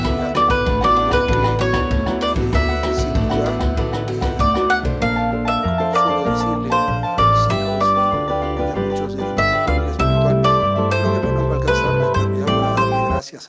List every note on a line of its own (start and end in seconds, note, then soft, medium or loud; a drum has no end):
0.00 0.30 B3 medium
0.00 0.19 D4 soft
0.00 0.31 E4 medium
0.00 0.31 F#4 medium
0.00 0.32 E5 medium
0.04 0.44 D2 medium
0.04 0.64 D3 soft
0.04 0.19 B4 soft
0.04 0.19 D5 soft
0.04 0.18 F#5 medium
0.04 kick medium
0.04 cross-stick medium
0.04 ride soft
0.19 0.33 B4 soft
0.19 0.33 D5 medium
0.19 0.34 F#5 medium
0.34 0.65 B3 medium
0.34 0.66 E4 medium
0.34 0.66 F#4 medium
0.34 0.50 D5 medium
0.34 muted cavaquinho stroke soft
0.34 cross-stick medium
0.34 ride soft
0.48 0.63 A1 medium
0.48 0.83 B4 medium
0.48 0.65 B4 soft
0.48 0.65 D5 medium
0.48 0.64 F#5 medium
0.48 kick medium
0.48 ride soft
0.65 1.06 A1 medium
0.65 1.27 A3 medium
0.65 0.80 D4 soft
0.65 0.81 B4 medium
0.65 0.81 D5 medium
0.65 0.80 F#5 medium
0.65 kick medium
0.65 ride soft
0.81 1.24 B3 medium
0.81 1.25 E4 medium
0.81 1.25 F#4 medium
0.81 0.95 B4 medium
0.81 0.96 D5 medium
0.81 1.12 D5 loud
0.81 0.96 F#5 medium
0.81 cross-stick medium
0.95 1.11 D4 medium
0.95 1.11 B4 medium
0.95 1.10 D5 medium
0.95 1.09 F#5 medium
0.95 ride soft
1.10 1.25 D2 medium
1.10 1.27 B4 medium
1.10 1.57 B4 medium
1.10 1.27 D5 medium
1.10 1.26 F#5 medium
1.10 kick medium
1.10 cross-stick medium
1.10 ride soft
1.28 1.68 A1 medium
1.28 1.88 D3 soft
1.28 1.47 B3 medium
1.28 1.43 D4 medium
1.28 1.48 E4 medium
1.28 1.48 F#4 medium
1.28 1.43 B4 medium
1.28 1.43 D5 medium
1.28 1.42 F#5 medium
1.28 kick medium
1.28 ride soft
1.44 1.58 B4 medium
1.44 1.58 D5 medium
1.44 1.58 F#5 medium
1.44 cross-stick medium
1.59 2.01 B3 medium
1.59 2.02 E4 medium
1.59 2.02 F#4 medium
1.59 2.19 C#5 medium
1.59 muted cavaquinho stroke soft
1.59 ride soft
1.72 1.87 D2 medium
1.72 2.05 B4 soft
1.72 2.05 D5 medium
1.72 2.04 F#5 medium
1.72 kick medium
1.72 cross-stick medium
1.72 ride soft
1.91 2.31 D2 medium
1.91 2.50 A3 medium
1.91 kick medium
1.91 ride soft
2.06 2.33 B3 medium
2.06 2.33 E4 medium
2.06 2.33 F#4 medium
2.06 2.20 B4 medium
2.06 2.21 D5 medium
2.06 2.21 F#5 medium
2.06 cross-stick medium
2.20 2.51 D4 soft
2.20 2.52 B4 soft
2.20 2.52 D5 medium
2.20 2.31 D5 medium
2.20 2.52 F#5 medium
2.20 ride medium
2.34 2.49 A1 medium
2.34 2.48 B3 medium
2.34 2.48 E4 medium
2.34 2.48 F#4 medium
2.34 kick medium
2.34 ride soft
2.53 2.93 D2 medium
2.53 3.13 D3 soft
2.53 2.72 B3 medium
2.53 2.67 D4 medium
2.53 2.72 E4 soft
2.53 2.72 F#4 medium
2.53 2.68 B4 soft
2.53 2.68 D5 medium
2.53 4.67 E5 medium
2.53 2.68 F#5 soft
2.53 kick medium
2.53 cross-stick medium
2.53 ride soft
2.69 2.82 B4 soft
2.69 2.83 D5 medium
2.69 2.83 F#5 medium
2.83 3.13 B3 medium
2.83 3.14 E4 medium
2.83 3.14 F#4 medium
2.83 muted cavaquinho stroke soft
2.83 cross-stick medium
2.83 ride soft
2.97 3.11 A1 medium
2.97 3.14 B4 medium
2.97 3.14 D5 medium
2.97 3.13 F#5 medium
2.97 kick medium
2.97 ride medium
3.14 3.55 A1 medium
3.14 3.74 A3 medium
3.14 3.29 D4 soft
3.14 3.30 B4 medium
3.14 3.30 D5 medium
3.14 3.29 F#5 soft
3.14 kick medium
3.14 ride medium
3.30 3.73 B3 medium
3.30 3.73 E4 medium
3.30 3.73 F#4 medium
3.30 3.44 B4 medium
3.30 3.45 D5 medium
3.30 3.45 F#5 medium
3.30 cross-stick medium
3.44 3.60 D4 medium
3.44 3.60 B4 medium
3.44 3.59 D5 medium
3.44 3.58 F#5 medium
3.44 ride soft
3.59 3.73 D2 medium
3.59 3.76 B4 soft
3.59 3.76 D5 medium
3.59 3.75 F#5 medium
3.59 kick medium
3.59 cross-stick medium
3.59 ride soft
3.76 4.17 A1 medium
3.76 4.36 D3 medium
3.76 4.04 B3 medium
3.76 3.91 D4 medium
3.76 4.04 E4 medium
3.76 4.04 F#4 medium
3.76 3.92 B4 medium
3.76 3.92 D5 medium
3.76 3.91 F#5 medium
3.76 kick medium
3.76 ride soft
3.92 4.06 B4 medium
3.92 4.07 D5 medium
3.92 4.07 F#5 medium
3.92 cross-stick medium
4.07 4.50 B3 soft
4.07 4.50 E4 medium
4.07 4.50 F#4 medium
4.07 muted cavaquinho stroke soft
4.07 ride soft
4.21 4.35 D2 medium
4.21 4.54 B4 medium
4.21 4.53 D5 medium
4.21 4.52 F#5 medium
4.21 kick medium
4.21 cross-stick medium
4.21 ride soft
4.39 4.79 D2 medium
4.39 4.98 A3 medium
4.39 4.69 D5 medium
4.39 kick medium
4.39 ride soft
4.54 4.81 B3 medium
4.54 4.82 E4 medium
4.54 4.82 F#4 medium
4.54 4.68 B4 medium
4.54 4.68 D5 medium
4.54 4.69 F#5 medium
4.54 cross-stick medium
4.68 4.99 D4 soft
4.68 5.00 B4 soft
4.68 5.00 D5 soft
4.68 4.78 F#5 loud
4.68 5.00 F#5 medium
4.68 ride soft
4.83 4.98 B1 medium
4.83 5.27 D4 medium
4.83 5.27 A4 medium
4.83 5.27 C5 medium
4.83 kick medium
4.83 ride soft
5.00 5.55 A#1 medium
5.00 5.60 A#3 soft
5.00 5.15 A#4 soft
5.00 5.16 D5 soft
5.00 5.50 F5 medium
5.00 5.16 F5 soft
5.00 5.15 A5 medium
5.16 5.30 D5 soft
5.16 5.31 F5 medium
5.16 5.31 A5 medium
5.31 5.61 D4 medium
5.31 5.62 A4 medium
5.31 5.62 C5 medium
5.31 muted cavaquinho stroke soft
5.45 5.62 D5 medium
5.45 5.95 E5 medium
5.45 5.62 F5 medium
5.45 5.61 A5 medium
5.62 6.17 F2 medium
5.62 6.22 F3 soft
5.62 5.77 A#4 medium
5.62 5.78 D5 soft
5.62 5.78 F5 medium
5.62 5.77 A5 medium
5.78 6.05 D4 medium
5.78 6.05 A4 medium
5.78 6.06 C5 medium
5.78 5.92 D5 medium
5.78 5.93 F5 medium
5.78 5.93 A5 medium
5.92 6.08 A#4 medium
5.92 6.08 D5 medium
5.92 6.69 D5 medium
5.92 6.08 F5 medium
5.92 6.06 A5 medium
6.07 6.20 D4 medium
6.07 6.20 A4 medium
6.07 6.21 C5 medium
6.07 6.24 D5 medium
6.07 6.24 F5 medium
6.07 6.23 A5 medium
6.25 6.79 A#1 medium
6.25 6.85 A#3 soft
6.25 6.67 D4 medium
6.25 6.67 A4 soft
6.25 6.40 A#4 medium
6.25 6.67 C5 soft
6.25 6.40 D5 medium
6.25 6.40 F5 medium
6.25 6.39 A5 medium
6.40 6.55 D5 medium
6.40 6.55 F5 medium
6.40 6.55 A5 medium
6.55 muted cavaquinho stroke soft
6.70 7.14 D4 medium
6.70 7.14 A4 medium
6.70 7.15 C5 medium
6.70 7.14 C5 medium
6.70 7.02 D5 medium
6.70 7.02 F5 medium
6.70 7.01 A5 medium
6.88 7.01 A#1 medium
6.88 7.47 F3 medium
7.03 7.17 D5 medium
7.03 7.18 F5 medium
7.03 7.18 A5 medium
7.18 7.45 A1 loud
7.18 7.48 D4 medium
7.18 7.48 A4 medium
7.18 7.48 A#4 medium
7.18 7.48 C5 medium
7.18 7.47 D5 medium
7.18 7.49 D5 soft
7.18 7.49 F5 medium
7.18 7.49 A5 soft
7.49 8.03 G1 medium
7.49 8.09 G3 soft
7.49 7.76 D4 soft
7.49 7.64 F4 soft
7.49 7.77 F4 soft
7.49 7.65 G4 soft
7.49 7.65 B4 soft
7.49 7.77 B4 soft
7.49 7.64 D5 medium
7.49 7.82 E5 loud
7.65 7.79 G4 soft
7.65 7.80 B4 medium
7.65 7.80 D5 medium
7.80 8.23 D4 medium
7.80 8.23 F4 medium
7.80 8.23 B4 medium
7.80 9.01 D5 medium
7.80 muted cavaquinho stroke soft
7.95 8.11 G4 medium
7.95 8.11 B4 medium
7.95 8.10 D5 medium
8.11 8.65 D2 medium
8.11 8.72 D3 medium
8.11 8.26 F4 medium
8.11 8.26 G4 soft
8.11 8.27 B4 medium
8.11 8.26 D5 medium
8.28 8.55 D4 medium
8.28 8.55 F4 medium
8.28 8.41 G4 medium
8.28 8.42 B4 medium
8.28 8.55 B4 medium
8.28 8.42 D5 medium
8.42 8.57 F4 medium
8.42 8.57 G4 medium
8.42 8.57 B4 medium
8.42 8.55 D5 medium
8.56 8.69 D4 medium
8.56 8.69 F4 medium
8.56 8.73 G4 medium
8.56 8.73 B4 medium
8.56 8.70 B4 medium
8.56 8.72 D5 medium
8.74 9.28 G1 medium
8.74 9.34 G3 medium
8.74 9.04 D4 medium
8.74 8.88 F4 medium
8.74 9.04 F4 medium
8.74 8.89 G4 medium
8.74 9.04 B4 medium
8.74 8.89 B4 medium
8.74 8.89 D5 medium
8.90 9.04 G4 medium
8.90 9.04 B4 medium
8.90 9.04 D5 medium
9.04 muted cavaquinho stroke soft
9.18 9.62 D4 medium
9.18 9.62 F4 medium
9.18 9.51 G4 medium
9.18 9.50 B4 medium
9.18 9.63 B4 medium
9.18 9.49 D5 medium
9.37 9.50 G1 medium
9.37 9.96 D3 medium
9.37 9.66 E5 medium
9.52 9.66 G4 medium
9.52 9.67 B4 medium
9.52 9.66 D5 medium
9.66 9.94 D2 medium
9.66 9.87 D4 medium
9.66 9.97 F4 soft
9.66 9.87 F4 soft
9.66 9.97 G4 soft
9.66 9.88 B4 medium
9.66 9.97 B4 medium
9.66 9.98 D5 medium
9.66 9.76 F5 medium
9.98 10.51 C2 loud
9.98 10.57 C3 medium
9.98 10.24 G3 medium
9.98 10.25 A3 soft
9.98 10.13 E4 medium
9.98 10.25 E4 medium
9.98 10.13 A4 soft
9.98 10.14 C5 medium
9.98 10.44 E5 loud
9.98 10.13 E5 medium
10.14 10.28 A4 soft
10.14 10.28 C5 medium
10.14 10.28 E5 medium
10.28 10.58 G3 medium
10.28 10.58 A3 medium
10.28 10.58 E4 medium
10.28 muted cavaquinho stroke soft
10.43 10.59 A4 medium
10.43 10.59 C5 medium
10.43 10.91 D5 medium
10.43 10.58 E5 medium
10.60 11.19 G2 medium
10.60 11.13 G2 medium
10.60 10.74 E4 medium
10.60 10.75 A4 soft
10.60 10.75 C5 medium
10.60 10.74 E5 medium
10.76 11.02 G3 medium
10.76 11.03 A3 medium
10.76 11.03 E4 medium
10.76 10.89 A4 medium
10.76 10.90 C5 medium
10.76 10.90 E5 medium
10.90 11.05 E4 medium
10.90 11.05 A4 medium
10.90 11.67 C5 medium
10.90 11.05 C5 medium
10.90 11.03 E5 medium
11.05 11.17 G3 medium
11.05 11.17 A3 medium
11.05 11.17 E4 medium
11.05 11.21 A4 medium
11.05 11.21 C5 medium
11.05 11.20 E5 medium
11.22 11.76 C2 medium
11.22 11.82 C3 medium
11.22 11.52 G3 medium
11.22 11.52 A3 medium
11.22 11.37 E4 medium
11.22 11.52 E4 medium
11.22 11.37 A4 medium
11.22 11.37 C5 medium
11.22 11.37 E5 medium
11.38 11.52 A4 medium
11.38 11.53 C5 medium
11.38 11.52 E5 medium
11.53 muted cavaquinho stroke soft
11.67 12.10 G3 medium
11.67 12.10 A3 medium
11.67 12.10 E4 medium
11.67 11.99 A4 medium
11.67 12.14 B4 medium
11.67 11.99 C5 medium
11.67 11.98 E5 medium
11.85 11.98 C2 medium
11.85 12.44 G2 medium
12.00 12.14 A4 soft
12.00 12.15 C5 medium
12.00 12.14 E5 medium
12.14 12.42 G2 medium
12.14 12.35 G3 medium
12.14 12.36 A3 medium
12.14 12.45 E4 soft
12.14 12.36 E4 medium
12.14 12.45 A4 medium
12.14 12.23 C5 medium
12.14 12.46 C5 soft
12.14 12.46 E5 medium
12.46 13.00 A1 loud
12.46 13.05 A2 medium
12.46 12.72 G3 medium
12.46 12.73 C4 soft
12.46 12.73 E4 medium
12.46 12.61 A4 medium
12.46 12.61 C5 medium
12.46 12.76 D5 loud
12.46 12.62 E5 medium
12.46 12.61 G5 medium
12.62 12.76 C5 medium
12.62 12.76 E5 medium
12.62 12.77 G5 medium
12.76 13.19 G3 medium
12.76 13.19 C4 medium
12.76 13.19 E4 medium
12.76 13.20 C5 medium
12.76 muted cavaquinho stroke soft
12.92 13.08 C5 medium
12.92 13.07 E5 medium
12.92 13.07 G5 medium
13.08 13.20 E2 medium
13.08 13.20 E3 medium
13.08 13.20 A4 soft
13.08 13.20 C5 medium
13.08 13.20 E5 medium
13.08 13.20 G5 medium